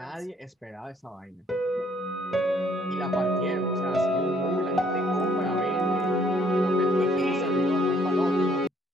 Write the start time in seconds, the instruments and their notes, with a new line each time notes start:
1.47 synth drone F#3 C#4, ambient pad F#3, felt piano B4, glass harmonica D#6
2.05 ambient pad F#4
2.18 ambient pad B4
2.33 felt piano C#5
2.55 ambient pad G#4
3.13 felt piano D#5
3.95 felt piano E5
4.78 felt piano F#5
5.20 kalimba G#3 D#4
5.42 kalimba B4
5.80 kalimba E4
6.00 kalimba F#3 G#4
8.25 ambient pad C#5